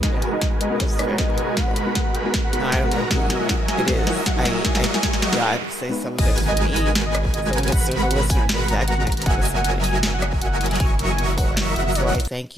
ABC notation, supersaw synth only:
X:1
M:4/4
L:1/8
Q:"Swing 16ths" 1/4=156
K:G#m
V:1 name="Supersaw synth"
[G,FABg]6 [G,FABg]2 | [G,FAB]6- [G,FAB] [G,FABa] | [F,FAdeg]6 [F,Fe]2 | [F,FAdec']4 z4 |
[G,FABg]6 [G,FABg]2 | [G,A]4- [G,A] [G,FABa]3 | [F,FAdeg]6 [F,FAdeg]2 | [F,FAc']4- [F,FAc'] [F,FAdef]2 z |]